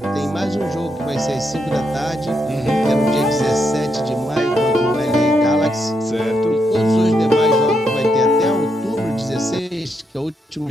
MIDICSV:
0, 0, Header, 1, 2, 480
1, 0, Start_track
1, 0, Tempo, 558140
1, 999, Time_signature, 4, 2, 24, 8
1, 8247, End_track
2, 0, Start_track
2, 0, Title_t, "Steel-string acoustic guitar"
2, 0, Program_c, 0, 25
2, 0, Note_on_c, 0, 59, 47
2, 0, Note_on_c, 0, 65, 49
2, 31, Note_on_c, 0, 43, 73
2, 348, Note_off_c, 0, 59, 0
2, 358, Note_on_c, 0, 59, 43
2, 515, Note_off_c, 0, 43, 0
2, 522, Note_on_c, 0, 41, 61
2, 846, Note_off_c, 0, 41, 0
2, 856, Note_on_c, 0, 40, 62
2, 976, Note_off_c, 0, 65, 0
2, 978, Note_off_c, 0, 59, 0
2, 985, Note_off_c, 0, 40, 0
2, 988, Note_on_c, 0, 38, 67
2, 994, Note_on_c, 0, 60, 48
2, 1324, Note_off_c, 0, 60, 0
2, 1327, Note_on_c, 0, 60, 49
2, 1467, Note_off_c, 0, 38, 0
2, 1470, Note_on_c, 0, 38, 75
2, 1475, Note_off_c, 0, 60, 0
2, 1478, Note_on_c, 0, 60, 51
2, 1950, Note_off_c, 0, 38, 0
2, 1953, Note_on_c, 0, 38, 76
2, 2280, Note_off_c, 0, 60, 0
2, 2287, Note_on_c, 0, 57, 46
2, 2306, Note_on_c, 0, 60, 81
2, 2425, Note_off_c, 0, 38, 0
2, 2435, Note_on_c, 0, 38, 68
2, 2451, Note_off_c, 0, 60, 0
2, 2454, Note_on_c, 0, 62, 81
2, 2640, Note_on_c, 0, 65, 82
2, 2802, Note_off_c, 0, 65, 0
2, 2802, Note_on_c, 0, 69, 88
2, 2906, Note_off_c, 0, 38, 0
2, 2916, Note_on_c, 0, 38, 70
2, 2918, Note_off_c, 0, 62, 0
2, 2922, Note_on_c, 0, 60, 50
2, 3381, Note_off_c, 0, 38, 0
2, 3391, Note_on_c, 0, 38, 70
2, 3742, Note_off_c, 0, 69, 0
2, 3752, Note_on_c, 0, 65, 85
2, 3869, Note_off_c, 0, 38, 0
2, 3880, Note_on_c, 0, 38, 73
2, 3897, Note_off_c, 0, 65, 0
2, 3925, Note_on_c, 0, 69, 86
2, 4063, Note_off_c, 0, 69, 0
2, 4083, Note_on_c, 0, 65, 78
2, 4200, Note_off_c, 0, 60, 0
2, 4222, Note_off_c, 0, 65, 0
2, 4249, Note_on_c, 0, 62, 76
2, 4355, Note_off_c, 0, 38, 0
2, 4358, Note_on_c, 0, 42, 58
2, 4385, Note_off_c, 0, 62, 0
2, 4418, Note_on_c, 0, 62, 99
2, 4666, Note_off_c, 0, 42, 0
2, 4670, Note_on_c, 0, 43, 58
2, 4696, Note_off_c, 0, 57, 0
2, 4833, Note_off_c, 0, 43, 0
2, 4841, Note_on_c, 0, 45, 75
2, 4852, Note_on_c, 0, 57, 48
2, 4869, Note_off_c, 0, 62, 0
2, 5318, Note_off_c, 0, 45, 0
2, 5321, Note_on_c, 0, 45, 68
2, 5329, Note_on_c, 0, 69, 44
2, 5801, Note_off_c, 0, 45, 0
2, 5804, Note_on_c, 0, 45, 72
2, 6124, Note_on_c, 0, 67, 47
2, 6268, Note_off_c, 0, 45, 0
2, 6278, Note_on_c, 0, 45, 69
2, 6289, Note_off_c, 0, 69, 0
2, 6293, Note_on_c, 0, 69, 111
2, 6465, Note_off_c, 0, 69, 0
2, 6465, Note_on_c, 0, 72, 87
2, 6606, Note_off_c, 0, 72, 0
2, 6609, Note_on_c, 0, 69, 95
2, 6741, Note_off_c, 0, 67, 0
2, 6750, Note_off_c, 0, 45, 0
2, 6760, Note_on_c, 0, 45, 73
2, 6761, Note_off_c, 0, 69, 0
2, 6764, Note_on_c, 0, 72, 93
2, 6918, Note_on_c, 0, 69, 88
2, 6922, Note_off_c, 0, 72, 0
2, 7093, Note_on_c, 0, 61, 44
2, 7228, Note_off_c, 0, 45, 0
2, 7233, Note_off_c, 0, 61, 0
2, 7238, Note_on_c, 0, 45, 65
2, 7243, Note_on_c, 0, 61, 48
2, 7705, Note_off_c, 0, 45, 0
2, 7716, Note_on_c, 0, 45, 74
2, 7862, Note_off_c, 0, 57, 0
2, 8032, Note_off_c, 0, 61, 0
2, 8043, Note_on_c, 0, 61, 42
2, 8189, Note_off_c, 0, 45, 0
2, 8193, Note_on_c, 0, 47, 58
2, 8247, Note_off_c, 0, 47, 0
2, 8247, Note_off_c, 0, 61, 0
2, 8247, Note_off_c, 0, 69, 0
2, 8247, End_track
0, 0, End_of_file